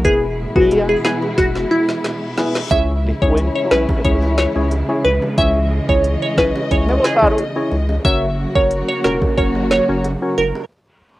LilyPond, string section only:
\new Staff \with { instrumentName = "String section" } { \clef bass \time 4/4 \key cis \dorian \tempo 4 = 90 << { e'1 | e'1 | dis''1 | fis'1 | } \\ { <b, e gis>1 | <cis e gis>1~ | <cis e gis>1 | <cis fis ais>1 | } >> }